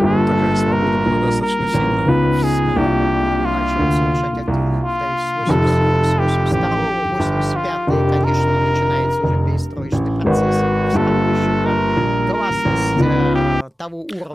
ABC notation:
X:1
M:4/4
L:1/16
Q:"Swing 16ths" 1/4=88
K:Cmix
V:1 name="Muted trumpet"
A4 B4 B4 =B2 ^G2 | G4 F6 z2 F4 | A4 G2 G6 F2 G2 | B8 z4 _G4 |
A4 B4 B4 =B2 G2 |]
V:2 name="Reed electric piano"
[G,B,FG]12 [^C,=B,^D^E]4 | [C,B,DEF]16 | [F,_EGA]12- [F,EGA]2 [DGB]2- | [DGB]12 [_A,_GB_c]4 |
[G,B,FG]12 [^C,=B,^D^E]4 |]
V:3 name="Grand piano" clef=bass
G,,,6 B,,,2 z A,,, A,,,2 ^C,,4 | C,,6 D,,2 z C,, C,,2 z4 | F,,,6 A,,,2 z G,,, G,,,2 z2 F,,,2- | F,,,6 F,,,2 z A,,, A,,,2 _A,,,4 |
G,,,6 B,,,2 z A,,, A,,,2 ^C,,4 |]